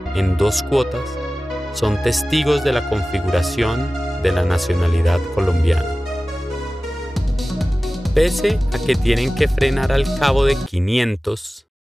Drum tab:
HH |----------------|----------------|----------------|----------------|
BD |----------------|----------------|----------------|----------------|

HH |xxoxxxoxxxoxxxox|xxoxxxoxxxoxxxox|
BD |o---o---o---o---|o---o-o-o---o---|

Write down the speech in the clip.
en dos cuotas son testigos de la configuración de la nacionalidad colombiana. Pese a que tienen que frenar al cabo de 500,